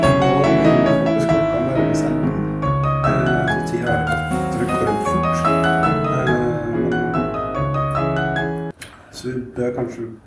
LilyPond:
<<
  \new Staff \with { instrumentName = "Grand piano" } { \time 3/4 \key cis \minor \tempo 4 = 144 <cis' cis''>8 <fis' fis''>8 <e' e''>8 <dis' dis''>8 <cis' cis''>8 <e' e''>8 | <e' e''>4 <dis' dis''>4 r4 | <cis'' cis'''>8 <dis'' dis'''>8 <e'' e'''>8 <fis'' fis'''>8 <gis'' gis'''>4 | <ges'' ges'''>8 <eis'' eis'''>4. <ees'' ees'''>8 <gis' gis''>8 |
<cis'' cis'''>8 <dis'' dis'''>8 <e'' e'''>8 <fis'' fis'''>8 <e'' e'''>8 <dis'' dis'''>8 | <gis'' gis'''>4. <fis'' fis'''>8 <e'' e'''>8 <dis'' dis'''>8 | <cis'' cis'''>8 <dis'' dis'''>8 <e'' e'''>8 <fis'' fis'''>8 <gis'' gis'''>4 | }
  \new Staff \with { instrumentName = "Grand piano" } { \clef bass \time 3/4 \key cis \minor fis,,4 <e a cis'>4 <e a>4 | gis,,4 <dis gis cis'>4 <gis,, dis gis bis>4 | cis,4 <e gis cis'>4 <e gis cis'>4 | ees,4 <ges c' ges'>4 <ges c' ges'>4 |
e,4 <e cis' gis'>4 <fis,, dis a a'>4 | gis,,4 <e cis' gis'>4 <gis,, dis bis gis'>4 | cis,4 <e cis' gis'>4 <e cis' gis'>4 | }
>>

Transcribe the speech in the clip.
Nå begynner faktisk klokka å nærme seg ni, uh, så tida har gått rekordfort. Uh, men så vi bør kanskje